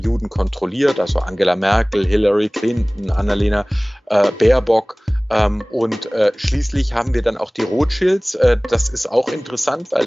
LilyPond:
\new DrumStaff \with { instrumentName = "Drums" } \drummode { \time 4/4 \tempo 4 = 143 <hh bd>8. bd16 hh4 <hh sn>8 <hh bd>16 hh16 r8. hh16 | <hh bd>8 ss16 <hh bd>16 r8. hh16 <hh sn>8 bd16 hh16 hh32 hh32 <hh bd>32 hh32 <hh bd>16 sn16 | <hh bd>8. bd16 hh4 <hh sn>8 <hh bd>16 hh16 r8. hh16 | <hh bd>8. <hh bd>16 r16 ss8 hh16 <hh sn>8. hh16 hh16 <hh bd>16 <hh bd>8 |
<hh bd>8. bd16 hh4 <hh sn>8 <hh bd>16 hh16 r8. hh16 | <hh bd>8 ss16 <hh bd>16 r8. hh16 <hh sn>8. hh16 hh32 hh32 hh32 hh32 hh16 sn16 | }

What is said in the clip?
Juden kontrolliert, also Angela Merkel, Hillary Clinton, Annalena äh, Baerbock ähm, und äh, schließlich haben wir dann auch die Rothschilds. Äh, das ist auch interessant, weil